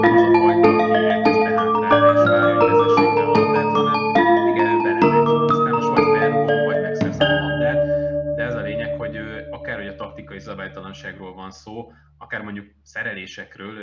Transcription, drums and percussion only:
0, 0, Header, 1, 2, 480
1, 0, Start_track
1, 0, Tempo, 608519
1, 502, Time_signature, 4, 2, 24, 8
1, 989, Tempo, 677201
1, 1949, Tempo, 747198
1, 2429, Tempo, 804290
1, 2909, Tempo, 869565
1, 3389, Tempo, 946372
1, 3869, Tempo, 1039861
1, 4349, Tempo, 1090909
1, 7229, End_track
2, 0, Start_track
2, 0, Title_t, "Kendang"
2, 48, Note_on_c, 9, 63, 32
2, 48, Note_on_c, 9, 64, 45
2, 126, Note_off_c, 9, 63, 0
2, 126, Note_off_c, 9, 64, 0
2, 508, Note_on_c, 9, 63, 38
2, 508, Note_on_c, 9, 64, 51
2, 587, Note_off_c, 9, 63, 0
2, 587, Note_off_c, 9, 64, 0
2, 628, Note_on_c, 9, 62, 17
2, 707, Note_off_c, 9, 62, 0
2, 990, Note_on_c, 9, 62, 16
2, 990, Note_on_c, 9, 63, 41
2, 990, Note_on_c, 9, 64, 40
2, 1061, Note_off_c, 9, 62, 0
2, 1061, Note_off_c, 9, 63, 0
2, 1061, Note_off_c, 9, 64, 0
2, 1227, Note_on_c, 9, 62, 16
2, 1297, Note_off_c, 9, 62, 0
2, 1333, Note_on_c, 9, 62, 16
2, 1404, Note_off_c, 9, 62, 0
2, 1457, Note_on_c, 9, 62, 16
2, 1528, Note_off_c, 9, 62, 0
2, 1694, Note_on_c, 9, 64, 47
2, 1765, Note_off_c, 9, 64, 0
2, 1821, Note_on_c, 9, 62, 20
2, 1892, Note_off_c, 9, 62, 0
2, 1948, Note_on_c, 9, 64, 46
2, 2012, Note_off_c, 9, 64, 0
2, 2187, Note_on_c, 9, 63, 57
2, 2251, Note_off_c, 9, 63, 0
2, 2308, Note_on_c, 9, 62, 18
2, 2372, Note_off_c, 9, 62, 0
2, 2427, Note_on_c, 9, 64, 65
2, 2487, Note_off_c, 9, 64, 0
2, 2548, Note_on_c, 9, 62, 18
2, 2608, Note_off_c, 9, 62, 0
2, 2665, Note_on_c, 9, 62, 20
2, 2665, Note_on_c, 9, 63, 38
2, 2725, Note_off_c, 9, 62, 0
2, 2725, Note_off_c, 9, 63, 0
2, 2907, Note_on_c, 9, 62, 18
2, 2907, Note_on_c, 9, 63, 50
2, 2907, Note_on_c, 9, 64, 43
2, 2963, Note_off_c, 9, 62, 0
2, 2963, Note_off_c, 9, 63, 0
2, 2963, Note_off_c, 9, 64, 0
2, 3144, Note_on_c, 9, 62, 19
2, 3199, Note_off_c, 9, 62, 0
2, 3263, Note_on_c, 9, 62, 16
2, 3318, Note_off_c, 9, 62, 0
2, 3382, Note_on_c, 9, 62, 15
2, 3382, Note_on_c, 9, 63, 41
2, 3433, Note_off_c, 9, 62, 0
2, 3433, Note_off_c, 9, 63, 0
2, 3621, Note_on_c, 9, 62, 21
2, 3621, Note_on_c, 9, 64, 44
2, 3672, Note_off_c, 9, 62, 0
2, 3672, Note_off_c, 9, 64, 0
2, 3864, Note_on_c, 9, 63, 40
2, 3864, Note_on_c, 9, 64, 41
2, 3910, Note_off_c, 9, 63, 0
2, 3910, Note_off_c, 9, 64, 0
2, 4102, Note_on_c, 9, 62, 15
2, 4148, Note_off_c, 9, 62, 0
2, 4222, Note_on_c, 9, 62, 16
2, 4268, Note_off_c, 9, 62, 0
2, 4346, Note_on_c, 9, 64, 82
2, 4390, Note_off_c, 9, 64, 0
2, 7229, End_track
0, 0, End_of_file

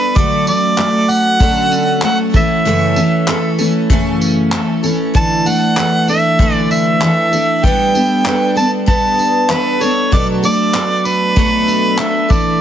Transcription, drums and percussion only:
0, 0, Header, 1, 2, 480
1, 0, Start_track
1, 0, Key_signature, 2, "major"
1, 0, Tempo, 622407
1, 126, Time_signature, 4, 2, 24, 8
1, 9722, End_track
2, 0, Start_track
2, 0, Title_t, "Drums"
2, 125, Note_on_c, 9, 36, 110
2, 202, Note_off_c, 9, 36, 0
2, 364, Note_on_c, 9, 54, 79
2, 441, Note_off_c, 9, 54, 0
2, 603, Note_on_c, 9, 39, 91
2, 680, Note_off_c, 9, 39, 0
2, 842, Note_on_c, 9, 54, 66
2, 919, Note_off_c, 9, 54, 0
2, 1082, Note_on_c, 9, 36, 109
2, 1159, Note_off_c, 9, 36, 0
2, 1323, Note_on_c, 9, 54, 65
2, 1400, Note_off_c, 9, 54, 0
2, 1558, Note_on_c, 9, 39, 125
2, 1635, Note_off_c, 9, 39, 0
2, 1805, Note_on_c, 9, 36, 99
2, 1806, Note_on_c, 9, 54, 66
2, 1882, Note_off_c, 9, 36, 0
2, 1883, Note_off_c, 9, 54, 0
2, 2285, Note_on_c, 9, 54, 75
2, 2362, Note_off_c, 9, 54, 0
2, 2528, Note_on_c, 9, 39, 106
2, 2605, Note_off_c, 9, 39, 0
2, 2766, Note_on_c, 9, 54, 73
2, 2843, Note_off_c, 9, 54, 0
2, 3006, Note_on_c, 9, 36, 111
2, 3083, Note_off_c, 9, 36, 0
2, 3250, Note_on_c, 9, 54, 68
2, 3327, Note_off_c, 9, 54, 0
2, 3488, Note_on_c, 9, 39, 117
2, 3565, Note_off_c, 9, 39, 0
2, 3730, Note_on_c, 9, 54, 66
2, 3807, Note_off_c, 9, 54, 0
2, 3970, Note_on_c, 9, 36, 103
2, 4047, Note_off_c, 9, 36, 0
2, 4212, Note_on_c, 9, 54, 75
2, 4289, Note_off_c, 9, 54, 0
2, 4452, Note_on_c, 9, 39, 91
2, 4529, Note_off_c, 9, 39, 0
2, 4690, Note_on_c, 9, 54, 60
2, 4768, Note_off_c, 9, 54, 0
2, 4929, Note_on_c, 9, 36, 124
2, 5006, Note_off_c, 9, 36, 0
2, 5174, Note_on_c, 9, 54, 70
2, 5251, Note_off_c, 9, 54, 0
2, 5410, Note_on_c, 9, 39, 106
2, 5487, Note_off_c, 9, 39, 0
2, 5651, Note_on_c, 9, 54, 66
2, 5729, Note_off_c, 9, 54, 0
2, 5890, Note_on_c, 9, 36, 109
2, 5967, Note_off_c, 9, 36, 0
2, 6131, Note_on_c, 9, 54, 78
2, 6208, Note_off_c, 9, 54, 0
2, 6368, Note_on_c, 9, 39, 104
2, 6445, Note_off_c, 9, 39, 0
2, 6607, Note_on_c, 9, 54, 66
2, 6684, Note_off_c, 9, 54, 0
2, 6846, Note_on_c, 9, 36, 108
2, 6923, Note_off_c, 9, 36, 0
2, 7088, Note_on_c, 9, 54, 65
2, 7166, Note_off_c, 9, 54, 0
2, 7323, Note_on_c, 9, 39, 113
2, 7400, Note_off_c, 9, 39, 0
2, 7566, Note_on_c, 9, 54, 64
2, 7643, Note_off_c, 9, 54, 0
2, 7808, Note_on_c, 9, 36, 102
2, 7885, Note_off_c, 9, 36, 0
2, 8048, Note_on_c, 9, 54, 75
2, 8125, Note_off_c, 9, 54, 0
2, 8285, Note_on_c, 9, 39, 93
2, 8362, Note_off_c, 9, 39, 0
2, 8524, Note_on_c, 9, 54, 62
2, 8601, Note_off_c, 9, 54, 0
2, 8765, Note_on_c, 9, 36, 116
2, 8842, Note_off_c, 9, 36, 0
2, 9008, Note_on_c, 9, 54, 65
2, 9085, Note_off_c, 9, 54, 0
2, 9243, Note_on_c, 9, 39, 117
2, 9320, Note_off_c, 9, 39, 0
2, 9485, Note_on_c, 9, 54, 66
2, 9487, Note_on_c, 9, 36, 113
2, 9562, Note_off_c, 9, 54, 0
2, 9564, Note_off_c, 9, 36, 0
2, 9722, End_track
0, 0, End_of_file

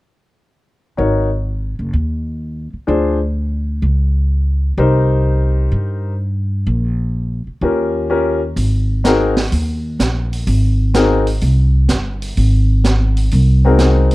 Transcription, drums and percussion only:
0, 0, Header, 1, 2, 480
1, 0, Start_track
1, 0, Tempo, 474684
1, 993, Time_signature, 4, 2, 24, 8
1, 14307, End_track
2, 0, Start_track
2, 0, Title_t, "Drums"
2, 8663, Note_on_c, 9, 46, 44
2, 8764, Note_off_c, 9, 46, 0
2, 9146, Note_on_c, 9, 38, 67
2, 9147, Note_on_c, 9, 42, 53
2, 9248, Note_off_c, 9, 38, 0
2, 9249, Note_off_c, 9, 42, 0
2, 9470, Note_on_c, 9, 38, 55
2, 9471, Note_on_c, 9, 46, 39
2, 9571, Note_off_c, 9, 38, 0
2, 9572, Note_off_c, 9, 46, 0
2, 9626, Note_on_c, 9, 46, 47
2, 9727, Note_off_c, 9, 46, 0
2, 10108, Note_on_c, 9, 38, 67
2, 10109, Note_on_c, 9, 42, 56
2, 10209, Note_off_c, 9, 38, 0
2, 10210, Note_off_c, 9, 42, 0
2, 10442, Note_on_c, 9, 46, 40
2, 10544, Note_off_c, 9, 46, 0
2, 10587, Note_on_c, 9, 46, 46
2, 10688, Note_off_c, 9, 46, 0
2, 11065, Note_on_c, 9, 38, 71
2, 11066, Note_on_c, 9, 42, 56
2, 11166, Note_off_c, 9, 38, 0
2, 11167, Note_off_c, 9, 42, 0
2, 11393, Note_on_c, 9, 46, 42
2, 11495, Note_off_c, 9, 46, 0
2, 11541, Note_on_c, 9, 46, 46
2, 11642, Note_off_c, 9, 46, 0
2, 12019, Note_on_c, 9, 38, 64
2, 12020, Note_on_c, 9, 42, 53
2, 12120, Note_off_c, 9, 38, 0
2, 12121, Note_off_c, 9, 42, 0
2, 12356, Note_on_c, 9, 46, 41
2, 12457, Note_off_c, 9, 46, 0
2, 12508, Note_on_c, 9, 46, 48
2, 12609, Note_off_c, 9, 46, 0
2, 12987, Note_on_c, 9, 38, 75
2, 12988, Note_on_c, 9, 42, 53
2, 13088, Note_off_c, 9, 38, 0
2, 13089, Note_off_c, 9, 42, 0
2, 13314, Note_on_c, 9, 46, 40
2, 13415, Note_off_c, 9, 46, 0
2, 13463, Note_on_c, 9, 46, 45
2, 13564, Note_off_c, 9, 46, 0
2, 13940, Note_on_c, 9, 38, 69
2, 13941, Note_on_c, 9, 42, 51
2, 14041, Note_off_c, 9, 38, 0
2, 14042, Note_off_c, 9, 42, 0
2, 14266, Note_on_c, 9, 46, 41
2, 14307, Note_off_c, 9, 46, 0
2, 14307, End_track
0, 0, End_of_file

